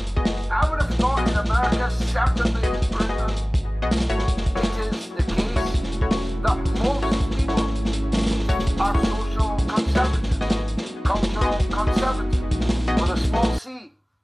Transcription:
Already playing: sub bass F#1
0.07 closed hi-hat
0.16 synth stab B3 F#4 G#4 D#5, kick
0.25 snare, open hi-hat
0.35 snare
0.44 closed hi-hat
0.62 kick, closed hi-hat
0.80 sub bass A#1, kick, closed hi-hat
0.90 snare
0.99 snare, open hi-hat
1.08 snare
1.17 synth stab B3 F#4 G#4 D#5, closed hi-hat
1.26 snare, open hi-hat
1.35 kick, closed hi-hat
1.45 snare
1.53 kick, closed hi-hat
1.63 synth stab B3 F#4 G#4 D#5, snare
1.72 snare, closed hi-hat
1.81 snare
1.90 closed hi-hat
2.00 snare
2.08 closed hi-hat
2.26 kick, closed hi-hat
2.36 snare
2.45 snare, closed hi-hat
2.54 snare
2.63 sub bass F#1, synth stab B3 F#4 G#4 D#5, kick, closed hi-hat
2.73 snare
2.82 kick, closed hi-hat
2.91 snare
3.00 snare, closed hi-hat
3.09 synth stab B3 F#4 G#4 D#5, snare
3.18 sub bass G#1, closed hi-hat
3.27 snare
3.37 closed hi-hat
3.54 kick, closed hi-hat
3.82 sub bass B1, synth stab B3 F#4 G#4 D#5
3.91 snare, closed hi-hat
3.96 snare, closed hi-hat
4.00 snare, closed hi-hat
4.09 sub bass G#1, synth stab A3 E4 F#4 C#5, closed hi-hat
4.19 snare
4.28 sub bass F#1, analog synth pad A3 C#4 E4 F#4, kick, closed hi-hat
4.37 snare
4.46 kick, closed hi-hat
4.55 synth stab A3 E4 F#4 C#5, snare
4.63 snare, closed hi-hat
4.74 snare
4.82 closed hi-hat
4.92 snare
5.01 closed hi-hat
5.19 kick, closed hi-hat
5.28 sub bass E1, snare
5.38 snare, closed hi-hat
5.47 snare
5.56 synth stab A3 E4 F#4 C#5, kick, closed hi-hat
5.65 snare
5.74 kick, closed hi-hat
5.83 snare
5.92 closed hi-hat
6.01 synth stab A3 E4 F#4 C#5, kick
6.11 snare, open hi-hat
6.20 snare
6.29 closed hi-hat
6.47 kick, closed hi-hat
6.65 sub bass G#1, kick, closed hi-hat
6.75 snare
6.84 snare, open hi-hat
6.93 snare
7.02 synth stab A3 E4 F#4 C#5, closed hi-hat
7.12 snare, open hi-hat
7.20 analog synth pad G#4, kick, closed hi-hat
7.30 snare
7.39 kick, closed hi-hat
7.48 synth stab A3 E4 F#4 C#5, snare
7.57 snare, closed hi-hat
7.67 snare
7.76 closed hi-hat
7.85 snare
7.93 closed hi-hat
8.12 snare, closed hi-hat
8.17 snare, closed hi-hat
8.21 snare, closed hi-hat
8.26 snare, closed hi-hat
8.30 snare, closed hi-hat
8.39 snare
8.49 sub bass E1, synth stab A3 E4 F#4 C#5, kick, closed hi-hat
8.59 snare
8.67 kick, closed hi-hat
8.77 snare
8.85 closed hi-hat
8.94 synth stab A3 E4 F#4 C#5, kick
9.03 sub bass F#1, snare, open hi-hat
9.14 snare
9.21 closed hi-hat
9.39 kick, closed hi-hat
9.58 sub bass B1, kick, closed hi-hat
9.67 snare
9.76 snare, closed hi-hat
9.86 sub bass C#2, snare
9.95 synth stab A3 E4 F#4 C#5, snare, closed hi-hat
10.04 snare, closed hi-hat
10.13 sub bass G#1, analog synth pad G#3 B3 D#4 F#4, kick, closed hi-hat
10.23 snare
10.31 kick, closed hi-hat
10.41 synth stab B3 F#4 G#4 D#5, snare
10.50 snare, closed hi-hat
10.59 snare
10.68 closed hi-hat
10.77 snare
10.86 closed hi-hat
11.05 kick, closed hi-hat
11.14 sub bass F#1, snare
11.23 snare, closed hi-hat
11.32 snare
11.41 synth stab B3 F#4 G#4 D#5, kick, closed hi-hat
11.51 snare
11.60 kick, closed hi-hat
11.70 snare
11.78 closed hi-hat
11.87 synth stab B3 F#4 G#4 D#5, kick
11.96 snare, open hi-hat
12.06 snare
12.14 closed hi-hat
12.33 kick, closed hi-hat
12.51 sub bass A#1, kick, closed hi-hat
12.60 snare
12.69 snare, open hi-hat
12.79 snare
12.88 synth stab B3 F#4 G#4 D#5, closed hi-hat
12.97 snare, open hi-hat
13.06 analog synth pad G#4, kick, closed hi-hat
13.16 snare
13.24 kick, closed hi-hat
13.33 synth stab B3 F#4 G#4 D#5, snare
13.42 snare, closed hi-hat
13.52 snare

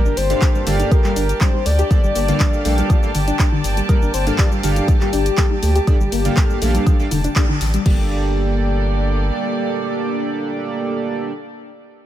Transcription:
Already playing: string section G3 A#3 G4 D5 A5, soft synth lead A#4
0.05 analog synth bass G1, synth pluck D4, cabasa
0.17 analog synth bass G1, soft synth lead C5, open hi-hat, cabasa
0.30 analog polysynth G2 A#3 D4 G4 A4 F5, synth pluck D4, closed hi-hat, cabasa
0.42 synth pluck G4, kick, clap, closed hi-hat, cabasa, high woodblock
0.55 synth pluck G3, cabasa
0.67 analog synth bass G1, analog polysynth G2 A#3 D4 G4 A4 F5, synth pluck D3, soft synth lead D5, open hi-hat, low conga, cabasa
0.80 closed hi-hat, high conga, cabasa
0.91 synth pluck G4, soft synth lead A#4, kick, closed hi-hat, cabasa, high woodblock
1.04 analog polysynth G2 A#3 D4 G4 A4 F5, synth pluck G3, clap, cabasa
1.16 analog synth bass G1, synth pluck D4, open hi-hat, cabasa
1.29 closed hi-hat, cabasa
1.41 analog polysynth G2 A#3 D4 G4 A4 D5, synth pluck G3, soft synth lead C5, kick, clap, closed hi-hat, cabasa, high woodblock
1.54 synth pluck G3, high conga, low conga
1.66 analog synth bass D2, synth pluck A3, soft synth lead D5, open hi-hat, cabasa
1.79 synth pluck G4, closed hi-hat, cabasa
1.91 analog polysynth G2 A#3 D4 G4 A4 D5, kick, closed hi-hat, cabasa, high woodblock
2.04 analog synth bass G1, synth pluck G3, cabasa
2.15 analog synth bass G1, synth pluck A#3, open hi-hat, cabasa
2.28 analog polysynth G2 A#3 D4 G4 A4 F5, synth pluck D3, closed hi-hat, cabasa
2.40 synth pluck G3, kick, clap, closed hi-hat, cabasa, high woodblock
2.53 cabasa
2.65 analog synth bass A#1, analog polysynth G2 A#3 D4 G4 A4 F5, synth pluck A3, open hi-hat, low conga, cabasa
2.78 synth pluck G3, closed hi-hat, high conga, cabasa
2.90 synth pluck F3, kick, closed hi-hat, cabasa, high woodblock
3.03 analog polysynth G2 A#3 D4 G4 A4 F5, cabasa
3.15 analog synth bass G1, synth pluck D3, open hi-hat, cabasa
3.28 synth pluck D4, closed hi-hat, cabasa
3.39 analog polysynth G2 A#3 D4 G4 A4 D5, synth pluck D4, kick, clap, closed hi-hat, cabasa, high woodblock
3.52 synth pluck D3, high conga
3.64 analog synth bass G1, open hi-hat, cabasa
3.77 synth pluck G3, closed hi-hat, cabasa
3.89 analog polysynth G2 A#3 D4 G4 A4 D5, synth pluck G3, soft synth lead A#4, kick, closed hi-hat, cabasa, high woodblock
4.02 analog synth bass G1, synth pluck D4, cabasa
4.14 analog synth bass G1, soft synth lead C5, open hi-hat, cabasa
4.27 analog polysynth G2 A#3 D4 G4 A4 F5, synth pluck D4, closed hi-hat, cabasa
4.38 synth pluck G4, soft synth lead D5, kick, clap, closed hi-hat, cabasa, high woodblock
4.52 synth pluck G3, cabasa
4.63 analog synth bass G1, analog polysynth G2 A#3 D4 G4 A4 F5, synth pluck D3, soft synth lead G4, open hi-hat, low conga, cabasa
4.76 closed hi-hat, high conga, cabasa
4.88 synth pluck G4, kick, closed hi-hat, cabasa, high woodblock
5.01 analog polysynth G2 A#3 D4 G4 A4 F5, synth pluck G3, clap, cabasa
5.13 analog synth bass G1, synth pluck D4, open hi-hat, cabasa
5.26 closed hi-hat, cabasa
5.37 analog polysynth G2 A#3 D4 G4 A4 D5, synth pluck G3, kick, clap, closed hi-hat, cabasa, high woodblock
5.51 synth pluck G3, high conga, low conga
5.63 analog synth bass D2, synth pluck A3, open hi-hat, cabasa
5.75 synth pluck G4, closed hi-hat, cabasa
5.87 analog polysynth G2 A#3 D4 G4 A4 D5, kick, closed hi-hat, cabasa, high woodblock
6.00 analog synth bass G1, synth pluck G3, cabasa
6.12 analog synth bass G1, synth pluck A#3, open hi-hat, cabasa
6.25 analog polysynth G2 A#3 D4 G4 A4 F5, synth pluck D3, closed hi-hat, cabasa
6.37 synth pluck G3, kick, clap, closed hi-hat, cabasa, high woodblock
6.50 low conga, cabasa
6.62 analog synth bass A#1, analog polysynth G2 A#3 D4 G4 A4 F5, synth pluck A3, open hi-hat, low conga, cabasa
6.75 synth pluck G3, closed hi-hat, high conga, cabasa
6.86 synth pluck F3, kick, closed hi-hat, cabasa, high woodblock
7.00 analog polysynth G2 A#3 D4 G4 A4 F5, cabasa
7.11 analog synth bass F1, synth pluck D3, open hi-hat, high conga, cabasa
7.24 synth pluck D4, closed hi-hat, cabasa
7.36 analog polysynth G2 A#3 D4 G4 A4 D5, synth pluck D4, kick, clap, closed hi-hat, cabasa, high woodblock
7.49 synth pluck D3, high conga
7.61 analog synth bass A1, open hi-hat, cabasa
7.74 synth pluck G3, closed hi-hat, cabasa
7.86 analog synth bass G1, synth pluck G3, string section G3 A#3 G4 A4 D5, analog polysynth A#3 D4 G4 A4 D5, kick, crash

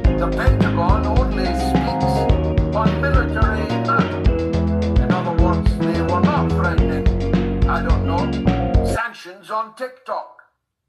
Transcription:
0.03 analog synth bass G#1, clean electric guitar G#2 D#3 F#3 C4 D#4 G#4, tine electric piano G#3 D#4 F#4, kick, closed hi-hat
0.07 tine electric piano C5
0.18 closed hi-hat
0.32 closed hi-hat
0.46 analog synth bass G#1, clean electric guitar F#3 C4 D#4 G#4, kick, closed hi-hat
0.60 clean electric guitar G#2 D#3 F#3 C4 D#4 G#4, snare
0.89 analog synth bass D#2, clean electric guitar F#3 C4 D#4 G#4, kick, closed hi-hat
1.03 closed hi-hat
1.16 analog synth bass G#1, kick, closed hi-hat
1.31 clean electric guitar F#3 C4 D#4 G#4, closed hi-hat
1.44 analog synth bass C2, clean electric guitar F#3 C4 D#4 G#4, tine electric piano F5, closed hi-hat
1.59 clean electric guitar F#3 C4 D#4 G#4, tine electric piano F#5, closed hi-hat
1.74 clean electric guitar G#2 D#3 F#3 C4 D#4 G#4, tine electric piano G#5, snare
1.87 tine electric piano C5 F5 A#5, closed hi-hat
2.00 analog synth bass C#2, tine electric piano C5 F#5, closed hi-hat
2.15 clean electric guitar F#3 C4 D#4 G#4, tine electric piano A#4 D#5, closed hi-hat
2.26 analog synth bass D#2, clean electric guitar D#3 F#3, tine electric piano A#3 D#4 F#4, kick, closed hi-hat
2.31 clean electric guitar C#4 D#4 A#4, tine electric piano C#5
2.43 closed hi-hat
2.57 analog synth bass D#2, kick, closed hi-hat
2.72 clean electric guitar C#4 D#4 A#4, closed hi-hat
2.85 clean electric guitar D#3 F#3 C#4 D#4 A#4, snare
3.13 clean electric guitar F#3 C#4 D#4 A#4, kick, closed hi-hat
3.28 clean electric guitar C#4 D#4 A#4, closed hi-hat
3.42 analog synth bass D#2, kick, closed hi-hat
3.57 clean electric guitar C#4 D#4 A#4
3.70 analog synth bass A#2, clean electric guitar F#3 C#4 D#4 A#4, closed hi-hat
3.85 closed hi-hat
3.98 analog synth bass F#2, clean electric guitar D#3 F#3 C#4 D#4 A#4, snare
4.12 closed hi-hat
4.24 analog synth bass E2, clean electric guitar E3 G#3 B3 E4, tine electric piano G#3 B3 E4, kick, closed hi-hat
4.29 tine electric piano B4
4.39 closed hi-hat
4.53 analog synth bass E2, closed hi-hat
4.67 closed hi-hat
4.82 closed hi-hat
4.96 analog synth bass B2, clean electric guitar G#3 B3 E4, kick, closed hi-hat
5.10 clean electric guitar E3 G#3 B3 E4, snare
5.25 closed hi-hat
5.38 analog synth bass E2, clean electric guitar E3 G#3 B3 E4, kick, closed hi-hat
5.53 closed hi-hat
5.66 kick, closed hi-hat
5.80 analog synth bass E3, clean electric guitar G#3 B3 E4, snare, closed hi-hat
5.94 analog synth bass E2, clean electric guitar E3 G#3 B3 E4, closed hi-hat
6.08 analog synth bass F#2, clean electric guitar G#3 B3 E4, closed hi-hat
6.21 clean electric guitar E3 G#3 B3 E4, tine electric piano G#3 B3 E4 G#4, snare
6.37 analog synth bass E2, closed hi-hat
6.50 analog synth bass E2, closed hi-hat
6.64 clean electric guitar G#3 B3 E4, closed hi-hat
6.76 analog synth bass F#1, tine electric piano F#3 C#4 F4, clean electric guitar F#3 A#3 C#4 F4, kick, closed hi-hat
6.81 tine electric piano A#4
6.92 closed hi-hat
7.06 analog synth bass F#1, kick, closed hi-hat
7.20 clean electric guitar A#3 C#4 F4, closed hi-hat
7.33 clean electric guitar F#3 A#3 C#4 F4, snare
7.62 clean electric guitar F#3 A#3 C#4 F4, kick, closed hi-hat
7.76 closed hi-hat
7.90 analog synth bass F#1, kick, closed hi-hat
8.04 clean electric guitar A#3 C#4 F4
8.17 analog synth bass C#2, clean electric guitar F#3 A#3 C#4, closed hi-hat
8.22 clean electric guitar F4
8.33 closed hi-hat
8.45 analog synth bass A#1, clean electric guitar F#3 A#3 C#4 F4, tine electric piano C#5 F#5, snare
8.60 tine electric piano C5 F5
8.74 analog synth bass F#1, tine electric piano A#4 D#5, kick, closed hi-hat
8.88 clean electric guitar A#3 C#4 F4, tine electric piano G#4 C#5, closed hi-hat

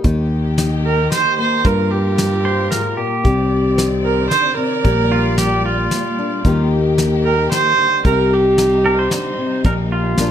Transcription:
Already playing: steel-string acoustic guitar A#3
0.04 fingered electric bass D#2, steel-string acoustic guitar D#3 G4, string section D#3 A#3 G4, kick, closed hi-hat
0.58 steel-string acoustic guitar D#4, snare, closed hi-hat
0.86 viola A#4
1.12 viola C5, snare, closed hi-hat
1.38 steel-string acoustic guitar A#3, viola C5
1.64 steel-string acoustic guitar G2 F4, fingered electric bass G2, string section G3 F4 A#4, viola A#4, kick, closed hi-hat
1.91 viola G4
2.18 steel-string acoustic guitar F4, snare, closed hi-hat
2.45 pedal steel guitar C5
2.71 steel-string acoustic guitar G#2, pedal steel guitar A#4, snare, closed hi-hat
2.97 steel-string acoustic guitar A#2, pedal steel guitar G4
3.24 fingered electric bass C2, steel-string acoustic guitar C3 G4, string section D#3 C4 D5, kick, closed hi-hat
3.78 steel-string acoustic guitar D#4, snare, closed hi-hat
4.05 viola A#4
4.30 steel-string acoustic guitar D3, viola C5, snare, closed hi-hat
4.56 steel-string acoustic guitar C3, viola A#4
4.84 fingered electric bass A#1, steel-string acoustic guitar A#2 G4, string section G3 A#3, kick, closed hi-hat
5.12 pedal steel guitar F4
5.38 steel-string acoustic guitar F4, pedal steel guitar G4, snare, closed hi-hat
5.66 pedal steel guitar F4
5.91 snare, closed hi-hat
6.19 steel-string acoustic guitar D4
6.44 fingered electric bass D#2, steel-string acoustic guitar D#3 G3 A#3 D#4 G4, string section D#3 G4, kick, closed hi-hat
6.98 steel-string acoustic guitar D#4, snare, closed hi-hat
7.25 viola A#4
7.52 steel-string acoustic guitar D#3, viola C5, snare, closed hi-hat
7.78 steel-string acoustic guitar D3
8.05 fingered electric bass C2, steel-string acoustic guitar C3 G4, string section C3 G3 D#4, viola A#4, kick, closed hi-hat
8.33 viola G4
8.58 steel-string acoustic guitar D#4, snare, closed hi-hat
8.86 pedal steel guitar A#4
8.99 pedal steel guitar C5
9.11 steel-string acoustic guitar D3, pedal steel guitar C5, snare, closed hi-hat
9.38 steel-string acoustic guitar C3
9.64 fingered electric bass A#1, steel-string acoustic guitar A#2 G4, string section A#3, pedal steel guitar A#4, kick, closed hi-hat
9.92 pedal steel guitar F4
10.17 fingered electric bass A#1, steel-string acoustic guitar A#2 F3 D4, string section F3 D4, snare, closed hi-hat
10.21 steel-string acoustic guitar F4 A#4

